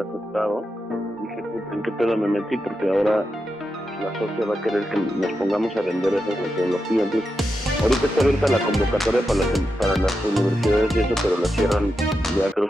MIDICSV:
0, 0, Header, 1, 10, 480
1, 0, Start_track
1, 0, Tempo, 540541
1, 803, Time_signature, 4, 2, 24, 8
1, 11118, End_track
2, 0, Start_track
2, 0, Title_t, "Synth arpeggio sound"
2, 0, Program_c, 0, 84
2, 83, Note_on_c, 0, 86, 83
2, 189, Note_off_c, 0, 86, 0
2, 203, Note_on_c, 0, 79, 72
2, 309, Note_off_c, 0, 79, 0
2, 322, Note_on_c, 0, 77, 85
2, 428, Note_off_c, 0, 77, 0
2, 443, Note_on_c, 0, 70, 68
2, 548, Note_off_c, 0, 70, 0
2, 563, Note_on_c, 0, 67, 78
2, 668, Note_off_c, 0, 67, 0
2, 682, Note_on_c, 0, 86, 77
2, 788, Note_off_c, 0, 86, 0
2, 803, Note_on_c, 0, 94, 98
2, 908, Note_off_c, 0, 94, 0
2, 1042, Note_on_c, 0, 81, 82
2, 1148, Note_off_c, 0, 81, 0
2, 1162, Note_on_c, 0, 77, 73
2, 1268, Note_off_c, 0, 77, 0
2, 1282, Note_on_c, 0, 70, 76
2, 1388, Note_off_c, 0, 70, 0
2, 1402, Note_on_c, 0, 94, 77
2, 1508, Note_off_c, 0, 94, 0
2, 1522, Note_on_c, 0, 86, 84
2, 1628, Note_off_c, 0, 86, 0
2, 1642, Note_on_c, 0, 81, 73
2, 1748, Note_off_c, 0, 81, 0
2, 1762, Note_on_c, 0, 77, 91
2, 1868, Note_off_c, 0, 77, 0
2, 1882, Note_on_c, 0, 70, 68
2, 1988, Note_off_c, 0, 70, 0
2, 2002, Note_on_c, 0, 94, 80
2, 2108, Note_off_c, 0, 94, 0
2, 2122, Note_on_c, 0, 86, 78
2, 2228, Note_off_c, 0, 86, 0
2, 2242, Note_on_c, 0, 81, 85
2, 2348, Note_off_c, 0, 81, 0
2, 2362, Note_on_c, 0, 77, 68
2, 2468, Note_off_c, 0, 77, 0
2, 2482, Note_on_c, 0, 70, 76
2, 2588, Note_off_c, 0, 70, 0
2, 2601, Note_on_c, 0, 94, 79
2, 2708, Note_off_c, 0, 94, 0
2, 2722, Note_on_c, 0, 87, 102
2, 2828, Note_off_c, 0, 87, 0
2, 2962, Note_on_c, 0, 77, 85
2, 3068, Note_off_c, 0, 77, 0
2, 3081, Note_on_c, 0, 70, 73
2, 3188, Note_off_c, 0, 70, 0
2, 3202, Note_on_c, 0, 63, 78
2, 3308, Note_off_c, 0, 63, 0
2, 3322, Note_on_c, 0, 87, 80
2, 3428, Note_off_c, 0, 87, 0
2, 3442, Note_on_c, 0, 79, 84
2, 3548, Note_off_c, 0, 79, 0
2, 3563, Note_on_c, 0, 77, 77
2, 3668, Note_off_c, 0, 77, 0
2, 3682, Note_on_c, 0, 70, 89
2, 3788, Note_off_c, 0, 70, 0
2, 3803, Note_on_c, 0, 63, 69
2, 3908, Note_off_c, 0, 63, 0
2, 3922, Note_on_c, 0, 87, 79
2, 4028, Note_off_c, 0, 87, 0
2, 4042, Note_on_c, 0, 79, 74
2, 4148, Note_off_c, 0, 79, 0
2, 4163, Note_on_c, 0, 77, 86
2, 4268, Note_off_c, 0, 77, 0
2, 4282, Note_on_c, 0, 70, 71
2, 4388, Note_off_c, 0, 70, 0
2, 4402, Note_on_c, 0, 63, 80
2, 4508, Note_off_c, 0, 63, 0
2, 4521, Note_on_c, 0, 87, 80
2, 4627, Note_off_c, 0, 87, 0
2, 4641, Note_on_c, 0, 94, 103
2, 4747, Note_off_c, 0, 94, 0
2, 4882, Note_on_c, 0, 81, 83
2, 4988, Note_off_c, 0, 81, 0
2, 5002, Note_on_c, 0, 77, 71
2, 5108, Note_off_c, 0, 77, 0
2, 5122, Note_on_c, 0, 70, 80
2, 5228, Note_off_c, 0, 70, 0
2, 5242, Note_on_c, 0, 94, 78
2, 5348, Note_off_c, 0, 94, 0
2, 5362, Note_on_c, 0, 86, 87
2, 5468, Note_off_c, 0, 86, 0
2, 5483, Note_on_c, 0, 81, 72
2, 5588, Note_off_c, 0, 81, 0
2, 5602, Note_on_c, 0, 77, 87
2, 5708, Note_off_c, 0, 77, 0
2, 5723, Note_on_c, 0, 70, 72
2, 5828, Note_off_c, 0, 70, 0
2, 5842, Note_on_c, 0, 94, 82
2, 5948, Note_off_c, 0, 94, 0
2, 5963, Note_on_c, 0, 86, 75
2, 6068, Note_off_c, 0, 86, 0
2, 6083, Note_on_c, 0, 81, 89
2, 6188, Note_off_c, 0, 81, 0
2, 6203, Note_on_c, 0, 77, 70
2, 6309, Note_off_c, 0, 77, 0
2, 6322, Note_on_c, 0, 70, 77
2, 6428, Note_off_c, 0, 70, 0
2, 6443, Note_on_c, 0, 94, 79
2, 6548, Note_off_c, 0, 94, 0
2, 11118, End_track
3, 0, Start_track
3, 0, Title_t, "Supersaw synth"
3, 0, Program_c, 1, 81
3, 6804, Note_on_c, 1, 74, 80
3, 6811, Note_on_c, 1, 62, 64
3, 6893, Note_off_c, 1, 74, 0
3, 6897, Note_off_c, 1, 62, 0
3, 7523, Note_on_c, 1, 77, 84
3, 7530, Note_on_c, 1, 65, 68
3, 7702, Note_off_c, 1, 77, 0
3, 7706, Note_off_c, 1, 65, 0
3, 7762, Note_on_c, 1, 79, 83
3, 7770, Note_on_c, 1, 67, 64
3, 7852, Note_off_c, 1, 79, 0
3, 7857, Note_off_c, 1, 67, 0
3, 8724, Note_on_c, 1, 79, 91
3, 8731, Note_on_c, 1, 67, 65
3, 8813, Note_off_c, 1, 79, 0
3, 8817, Note_off_c, 1, 67, 0
3, 9444, Note_on_c, 1, 77, 82
3, 9451, Note_on_c, 1, 65, 65
3, 9622, Note_off_c, 1, 77, 0
3, 9627, Note_off_c, 1, 65, 0
3, 9684, Note_on_c, 1, 77, 76
3, 9691, Note_on_c, 1, 65, 57
3, 9773, Note_off_c, 1, 77, 0
3, 9777, Note_off_c, 1, 65, 0
3, 10643, Note_on_c, 1, 75, 83
3, 10651, Note_on_c, 1, 63, 68
3, 10733, Note_off_c, 1, 75, 0
3, 10738, Note_off_c, 1, 63, 0
3, 11118, End_track
4, 0, Start_track
4, 0, Title_t, "Synth pluck"
4, 0, Program_c, 2, 84
4, 0, Note_on_c, 2, 58, 81
4, 0, Note_on_c, 2, 62, 70
4, 0, Note_on_c, 2, 65, 72
4, 0, Note_on_c, 2, 67, 86
4, 766, Note_off_c, 2, 58, 0
4, 767, Note_off_c, 2, 62, 0
4, 769, Note_off_c, 2, 65, 0
4, 770, Note_off_c, 2, 67, 0
4, 800, Note_on_c, 2, 58, 79
4, 803, Note_on_c, 2, 62, 71
4, 805, Note_on_c, 2, 65, 72
4, 809, Note_on_c, 2, 69, 90
4, 2686, Note_off_c, 2, 58, 0
4, 2687, Note_off_c, 2, 62, 0
4, 2688, Note_off_c, 2, 65, 0
4, 2690, Note_off_c, 2, 69, 0
4, 2718, Note_on_c, 2, 58, 75
4, 2721, Note_on_c, 2, 63, 71
4, 2724, Note_on_c, 2, 65, 72
4, 2727, Note_on_c, 2, 67, 86
4, 4367, Note_off_c, 2, 58, 0
4, 4368, Note_off_c, 2, 63, 0
4, 4370, Note_off_c, 2, 65, 0
4, 4371, Note_off_c, 2, 67, 0
4, 4400, Note_on_c, 2, 58, 60
4, 4401, Note_on_c, 2, 63, 55
4, 4403, Note_on_c, 2, 65, 54
4, 4404, Note_on_c, 2, 67, 64
4, 4628, Note_off_c, 2, 58, 0
4, 4634, Note_off_c, 2, 65, 0
4, 4639, Note_on_c, 2, 58, 76
4, 4641, Note_on_c, 2, 62, 75
4, 4642, Note_off_c, 2, 63, 0
4, 4644, Note_off_c, 2, 67, 0
4, 4644, Note_on_c, 2, 65, 70
4, 4647, Note_on_c, 2, 69, 87
4, 6525, Note_off_c, 2, 58, 0
4, 6526, Note_off_c, 2, 62, 0
4, 6528, Note_off_c, 2, 65, 0
4, 6529, Note_off_c, 2, 69, 0
4, 7040, Note_on_c, 2, 58, 103
4, 7041, Note_on_c, 2, 62, 92
4, 7043, Note_on_c, 2, 65, 87
4, 7044, Note_on_c, 2, 67, 91
4, 7045, Note_on_c, 2, 70, 116
4, 7331, Note_off_c, 2, 58, 0
4, 7332, Note_off_c, 2, 62, 0
4, 7333, Note_off_c, 2, 65, 0
4, 7333, Note_off_c, 2, 67, 0
4, 7334, Note_off_c, 2, 70, 0
4, 7642, Note_on_c, 2, 58, 73
4, 7643, Note_on_c, 2, 62, 67
4, 7644, Note_on_c, 2, 65, 65
4, 7645, Note_on_c, 2, 67, 68
4, 7646, Note_on_c, 2, 70, 81
4, 7990, Note_off_c, 2, 58, 0
4, 7991, Note_off_c, 2, 62, 0
4, 7991, Note_off_c, 2, 65, 0
4, 7992, Note_off_c, 2, 67, 0
4, 7992, Note_off_c, 2, 70, 0
4, 8361, Note_on_c, 2, 58, 106
4, 8362, Note_on_c, 2, 62, 97
4, 8363, Note_on_c, 2, 65, 98
4, 8365, Note_on_c, 2, 67, 97
4, 8365, Note_on_c, 2, 70, 121
4, 8482, Note_off_c, 2, 58, 0
4, 8483, Note_off_c, 2, 62, 0
4, 8483, Note_off_c, 2, 65, 0
4, 8484, Note_off_c, 2, 67, 0
4, 8484, Note_off_c, 2, 70, 0
4, 8963, Note_on_c, 2, 58, 102
4, 8964, Note_on_c, 2, 62, 95
4, 8965, Note_on_c, 2, 65, 97
4, 8966, Note_on_c, 2, 69, 97
4, 8967, Note_on_c, 2, 70, 112
4, 9253, Note_off_c, 2, 58, 0
4, 9253, Note_off_c, 2, 62, 0
4, 9254, Note_off_c, 2, 65, 0
4, 9254, Note_off_c, 2, 69, 0
4, 9255, Note_off_c, 2, 70, 0
4, 9562, Note_on_c, 2, 58, 85
4, 9562, Note_on_c, 2, 62, 76
4, 9563, Note_on_c, 2, 65, 79
4, 9564, Note_on_c, 2, 69, 75
4, 9565, Note_on_c, 2, 70, 90
4, 9910, Note_off_c, 2, 58, 0
4, 9910, Note_off_c, 2, 62, 0
4, 9911, Note_off_c, 2, 65, 0
4, 9911, Note_off_c, 2, 69, 0
4, 9912, Note_off_c, 2, 70, 0
4, 10280, Note_on_c, 2, 58, 104
4, 10281, Note_on_c, 2, 62, 100
4, 10282, Note_on_c, 2, 65, 94
4, 10284, Note_on_c, 2, 69, 102
4, 10284, Note_on_c, 2, 70, 117
4, 10401, Note_off_c, 2, 58, 0
4, 10402, Note_off_c, 2, 62, 0
4, 10402, Note_off_c, 2, 65, 0
4, 10403, Note_off_c, 2, 69, 0
4, 10404, Note_off_c, 2, 70, 0
4, 10880, Note_on_c, 2, 58, 104
4, 10881, Note_on_c, 2, 63, 90
4, 10882, Note_on_c, 2, 65, 88
4, 10883, Note_on_c, 2, 67, 91
4, 10884, Note_on_c, 2, 70, 110
4, 11118, Note_off_c, 2, 58, 0
4, 11118, Note_off_c, 2, 63, 0
4, 11118, Note_off_c, 2, 65, 0
4, 11118, Note_off_c, 2, 67, 0
4, 11118, Note_off_c, 2, 70, 0
4, 11118, End_track
5, 0, Start_track
5, 0, Title_t, "Clean electric guitar"
5, 0, Program_c, 3, 27
5, 6563, Note_on_c, 3, 58, 88
5, 6640, Note_off_c, 3, 58, 0
5, 6803, Note_on_c, 3, 60, 90
5, 6880, Note_off_c, 3, 60, 0
5, 7283, Note_on_c, 3, 62, 77
5, 7361, Note_off_c, 3, 62, 0
5, 7763, Note_on_c, 3, 60, 90
5, 7840, Note_off_c, 3, 60, 0
5, 7882, Note_on_c, 3, 58, 88
5, 7960, Note_off_c, 3, 58, 0
5, 8123, Note_on_c, 3, 58, 86
5, 8201, Note_off_c, 3, 58, 0
5, 8362, Note_on_c, 3, 60, 82
5, 8440, Note_off_c, 3, 60, 0
5, 8483, Note_on_c, 3, 58, 93
5, 8560, Note_off_c, 3, 58, 0
5, 8722, Note_on_c, 3, 58, 80
5, 8799, Note_off_c, 3, 58, 0
5, 9203, Note_on_c, 3, 65, 87
5, 9280, Note_off_c, 3, 65, 0
5, 9443, Note_on_c, 3, 62, 91
5, 9520, Note_off_c, 3, 62, 0
5, 9804, Note_on_c, 3, 60, 85
5, 9881, Note_off_c, 3, 60, 0
5, 9926, Note_on_c, 3, 62, 80
5, 10002, Note_off_c, 3, 62, 0
5, 10284, Note_on_c, 3, 58, 79
5, 10361, Note_off_c, 3, 58, 0
5, 10404, Note_on_c, 3, 63, 89
5, 10481, Note_off_c, 3, 63, 0
5, 10644, Note_on_c, 3, 60, 88
5, 10721, Note_off_c, 3, 60, 0
5, 11118, End_track
6, 0, Start_track
6, 0, Title_t, "Analog synth pad"
6, 0, Program_c, 4, 89
6, 0, Note_on_c, 4, 53, 75
6, 0, Note_on_c, 4, 58, 68
6, 0, Note_on_c, 4, 67, 81
6, 784, Note_off_c, 4, 53, 0
6, 784, Note_off_c, 4, 67, 0
6, 803, Note_on_c, 4, 50, 78
6, 803, Note_on_c, 4, 69, 81
6, 2688, Note_off_c, 4, 58, 0
6, 2704, Note_off_c, 4, 50, 0
6, 2704, Note_off_c, 4, 69, 0
6, 2725, Note_on_c, 4, 55, 66
6, 2725, Note_on_c, 4, 65, 83
6, 2726, Note_on_c, 4, 51, 76
6, 4625, Note_off_c, 4, 51, 0
6, 4625, Note_off_c, 4, 55, 0
6, 4625, Note_off_c, 4, 65, 0
6, 4642, Note_on_c, 4, 50, 76
6, 4642, Note_on_c, 4, 58, 73
6, 4642, Note_on_c, 4, 69, 83
6, 6543, Note_off_c, 4, 50, 0
6, 6543, Note_off_c, 4, 58, 0
6, 6543, Note_off_c, 4, 69, 0
6, 6561, Note_on_c, 4, 58, 77
6, 6562, Note_on_c, 4, 53, 84
6, 6562, Note_on_c, 4, 67, 91
6, 8463, Note_off_c, 4, 53, 0
6, 8463, Note_off_c, 4, 67, 0
6, 8484, Note_on_c, 4, 50, 81
6, 8484, Note_on_c, 4, 81, 89
6, 10367, Note_off_c, 4, 58, 0
6, 10384, Note_off_c, 4, 50, 0
6, 10384, Note_off_c, 4, 81, 0
6, 10402, Note_on_c, 4, 65, 90
6, 10403, Note_on_c, 4, 51, 81
6, 10403, Note_on_c, 4, 55, 74
6, 11118, Note_off_c, 4, 51, 0
6, 11118, Note_off_c, 4, 55, 0
6, 11118, Note_off_c, 4, 65, 0
6, 11118, End_track
7, 0, Start_track
7, 0, Title_t, "FM bass"
7, 0, Program_c, 5, 39
7, 6803, Note_on_c, 5, 31, 94
7, 6884, Note_off_c, 5, 31, 0
7, 6921, Note_on_c, 5, 31, 93
7, 7165, Note_off_c, 5, 31, 0
7, 7283, Note_on_c, 5, 43, 110
7, 7608, Note_off_c, 5, 43, 0
7, 7762, Note_on_c, 5, 31, 96
7, 8087, Note_off_c, 5, 31, 0
7, 8243, Note_on_c, 5, 29, 94
7, 8568, Note_off_c, 5, 29, 0
7, 8723, Note_on_c, 5, 34, 92
7, 8804, Note_off_c, 5, 34, 0
7, 8841, Note_on_c, 5, 34, 93
7, 9085, Note_off_c, 5, 34, 0
7, 9203, Note_on_c, 5, 46, 108
7, 9528, Note_off_c, 5, 46, 0
7, 9682, Note_on_c, 5, 34, 95
7, 10007, Note_off_c, 5, 34, 0
7, 10163, Note_on_c, 5, 33, 91
7, 10488, Note_off_c, 5, 33, 0
7, 10643, Note_on_c, 5, 39, 99
7, 10724, Note_off_c, 5, 39, 0
7, 10762, Note_on_c, 5, 39, 92
7, 11006, Note_off_c, 5, 39, 0
7, 11118, End_track
8, 0, Start_track
8, 0, Title_t, "Downlifter"
8, 0, Program_c, 6, 103
8, 6563, Note_on_c, 6, 60, 87
8, 10403, Note_off_c, 6, 60, 0
8, 11118, End_track
9, 0, Start_track
9, 0, Title_t, "Muted clean electric guitar strokes"
9, 6683, Note_on_c, 9, 29, 49
9, 6771, Note_off_c, 9, 29, 0
9, 7523, Note_on_c, 9, 29, 48
9, 7612, Note_off_c, 9, 29, 0
9, 8242, Note_on_c, 9, 29, 48
9, 8331, Note_off_c, 9, 29, 0
9, 8603, Note_on_c, 9, 29, 49
9, 8692, Note_off_c, 9, 29, 0
9, 9683, Note_on_c, 9, 29, 46
9, 9772, Note_off_c, 9, 29, 0
9, 10165, Note_on_c, 9, 29, 49
9, 10253, Note_off_c, 9, 29, 0
9, 10524, Note_on_c, 9, 29, 50
9, 10612, Note_off_c, 9, 29, 0
9, 11118, End_track
10, 0, Start_track
10, 0, Title_t, "Drums"
10, 6563, Note_on_c, 9, 36, 123
10, 6563, Note_on_c, 9, 42, 108
10, 6563, Note_on_c, 9, 49, 114
10, 6652, Note_off_c, 9, 36, 0
10, 6652, Note_off_c, 9, 42, 0
10, 6652, Note_off_c, 9, 49, 0
10, 6803, Note_on_c, 9, 42, 72
10, 6892, Note_off_c, 9, 42, 0
10, 6921, Note_on_c, 9, 36, 105
10, 7010, Note_off_c, 9, 36, 0
10, 7044, Note_on_c, 9, 39, 110
10, 7044, Note_on_c, 9, 42, 96
10, 7133, Note_off_c, 9, 39, 0
10, 7133, Note_off_c, 9, 42, 0
10, 7283, Note_on_c, 9, 36, 100
10, 7283, Note_on_c, 9, 42, 89
10, 7372, Note_off_c, 9, 36, 0
10, 7372, Note_off_c, 9, 42, 0
10, 7523, Note_on_c, 9, 42, 99
10, 7612, Note_off_c, 9, 42, 0
10, 7762, Note_on_c, 9, 36, 105
10, 7762, Note_on_c, 9, 42, 70
10, 7851, Note_off_c, 9, 36, 0
10, 7851, Note_off_c, 9, 42, 0
10, 8004, Note_on_c, 9, 42, 107
10, 8005, Note_on_c, 9, 39, 117
10, 8093, Note_off_c, 9, 42, 0
10, 8094, Note_off_c, 9, 39, 0
10, 8245, Note_on_c, 9, 46, 86
10, 8334, Note_off_c, 9, 46, 0
10, 8483, Note_on_c, 9, 36, 116
10, 8483, Note_on_c, 9, 42, 107
10, 8572, Note_off_c, 9, 36, 0
10, 8572, Note_off_c, 9, 42, 0
10, 8723, Note_on_c, 9, 42, 73
10, 8811, Note_off_c, 9, 42, 0
10, 8841, Note_on_c, 9, 36, 112
10, 8930, Note_off_c, 9, 36, 0
10, 8964, Note_on_c, 9, 39, 114
10, 8964, Note_on_c, 9, 42, 92
10, 9053, Note_off_c, 9, 39, 0
10, 9053, Note_off_c, 9, 42, 0
10, 9204, Note_on_c, 9, 42, 89
10, 9293, Note_off_c, 9, 42, 0
10, 9443, Note_on_c, 9, 36, 100
10, 9443, Note_on_c, 9, 42, 94
10, 9531, Note_off_c, 9, 42, 0
10, 9532, Note_off_c, 9, 36, 0
10, 9682, Note_on_c, 9, 36, 106
10, 9682, Note_on_c, 9, 42, 67
10, 9771, Note_off_c, 9, 36, 0
10, 9771, Note_off_c, 9, 42, 0
10, 9925, Note_on_c, 9, 39, 119
10, 9925, Note_on_c, 9, 42, 104
10, 10013, Note_off_c, 9, 42, 0
10, 10014, Note_off_c, 9, 39, 0
10, 10165, Note_on_c, 9, 46, 85
10, 10254, Note_off_c, 9, 46, 0
10, 10403, Note_on_c, 9, 36, 117
10, 10404, Note_on_c, 9, 42, 109
10, 10492, Note_off_c, 9, 36, 0
10, 10492, Note_off_c, 9, 42, 0
10, 10644, Note_on_c, 9, 42, 77
10, 10733, Note_off_c, 9, 42, 0
10, 10761, Note_on_c, 9, 36, 111
10, 10850, Note_off_c, 9, 36, 0
10, 10885, Note_on_c, 9, 39, 117
10, 10885, Note_on_c, 9, 42, 92
10, 10973, Note_off_c, 9, 39, 0
10, 10974, Note_off_c, 9, 42, 0
10, 11118, End_track
0, 0, End_of_file